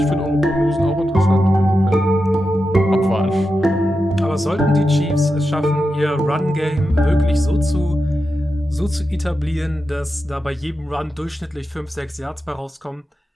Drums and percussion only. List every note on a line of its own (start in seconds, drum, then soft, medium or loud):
0.10 kendang slap soft
0.26 kendang slap soft
0.43 kendang high medium
0.79 kendang slap soft
0.79 kendang low soft
1.16 kendang low medium
1.37 kendang slap soft
1.55 kendang slap soft
1.94 kendang slap soft
1.94 kendang high medium
2.34 kendang high soft
2.55 kendang slap soft
2.75 kendang high medium
2.75 kendang low medium
2.96 kendang slap soft
3.19 kendang slap soft
3.41 kendang slap soft
3.65 kendang high medium
4.11 kendang slap soft
4.11 kendang low medium
4.36 kendang slap soft
4.59 kendang low medium
5.10 kendang slap soft
5.10 kendang low medium
5.64 kendang slap soft
6.19 kendang slap soft
6.19 kendang high medium
6.48 kendang slap soft
6.77 kendang low medium